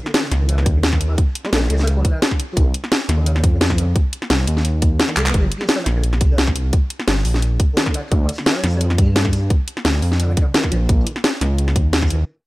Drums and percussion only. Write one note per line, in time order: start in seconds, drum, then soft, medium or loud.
0.06 snare soft
0.14 snare loud
0.14 closed hi-hat medium
0.32 snare soft
0.32 closed hi-hat medium
0.49 closed hi-hat medium
0.58 snare soft
0.66 kick loud
0.66 closed hi-hat medium
0.83 snare loud
0.83 closed hi-hat medium
0.93 kick medium
0.93 snare soft
1.01 closed hi-hat medium
1.18 kick loud
1.18 closed hi-hat medium
1.35 closed hi-hat medium
1.45 snare soft
1.53 snare loud
1.53 closed hi-hat medium
1.70 closed hi-hat medium
1.79 snare soft
1.87 closed hi-hat medium
2.05 kick loud
2.05 closed hi-hat medium
2.22 snare loud
2.22 closed hi-hat medium
2.31 kick medium
2.31 snare soft
2.40 closed hi-hat medium
2.57 kick loud
2.57 closed hi-hat medium
2.74 closed hi-hat medium
2.84 snare soft
2.92 snare loud
2.92 closed hi-hat medium
3.09 snare soft
3.09 closed hi-hat medium
3.26 closed hi-hat medium
3.36 snare soft
3.44 kick loud
3.44 closed hi-hat loud
3.61 snare loud
3.61 closed hi-hat medium
3.70 kick medium
3.70 snare soft
3.78 closed hi-hat medium
3.96 kick loud
3.96 closed hi-hat medium
4.13 closed hi-hat loud
4.22 snare soft
4.30 snare loud
4.30 closed hi-hat medium
4.47 closed hi-hat loud
4.57 snare soft
4.65 closed hi-hat medium
4.82 kick loud
4.82 closed hi-hat loud
5.00 snare loud
5.00 closed hi-hat medium
5.09 snare soft
5.17 clap medium
5.17 closed hi-hat loud
5.26 clap loud
5.34 kick loud
5.34 closed hi-hat medium
5.52 closed hi-hat loud
5.61 snare soft
5.69 snare loud
5.69 closed hi-hat medium
5.86 snare medium
5.86 closed hi-hat loud
6.04 closed hi-hat medium
6.13 snare soft
6.21 kick loud
6.21 closed hi-hat loud
6.38 snare loud
6.38 closed hi-hat medium
6.47 kick medium
6.47 snare soft
6.56 closed hi-hat loud
6.73 kick loud
6.73 closed hi-hat medium
6.90 closed hi-hat loud
7.00 snare soft
7.08 snare loud
7.08 closed hi-hat medium
7.25 open hi-hat medium
7.34 snare soft
7.42 closed hi-hat medium
7.60 kick loud
7.60 closed hi-hat medium
7.77 snare loud
7.77 closed hi-hat medium
7.86 kick medium
7.86 snare medium
7.94 closed hi-hat loud
8.12 kick loud
8.12 closed hi-hat medium
8.29 closed hi-hat medium
8.38 snare soft
8.46 snare loud
8.46 closed hi-hat medium
8.64 snare soft
8.64 closed hi-hat medium
8.81 closed hi-hat medium
8.90 snare soft
8.98 kick loud
8.98 closed hi-hat medium
9.16 snare loud
9.16 closed hi-hat medium
9.25 kick medium
9.25 snare soft
9.33 closed hi-hat medium
9.50 kick loud
9.50 closed hi-hat medium
9.68 closed hi-hat medium
9.77 snare soft
9.85 snare loud
9.85 closed hi-hat medium
10.02 open hi-hat medium
10.12 snare soft
10.20 closed hi-hat medium
10.37 kick loud
10.37 closed hi-hat medium
10.54 snare loud
10.54 closed hi-hat medium
10.64 kick medium
10.64 snare soft
10.72 closed hi-hat medium
10.89 kick loud
10.89 closed hi-hat medium
11.07 closed hi-hat medium
11.16 snare soft
11.24 snare loud
11.24 closed hi-hat medium
11.41 snare soft
11.41 closed hi-hat medium
11.58 closed hi-hat medium
11.68 snare soft
11.76 kick loud
11.76 closed hi-hat medium
11.93 snare loud
11.93 closed hi-hat medium
12.02 kick medium
12.02 snare soft
12.10 closed hi-hat medium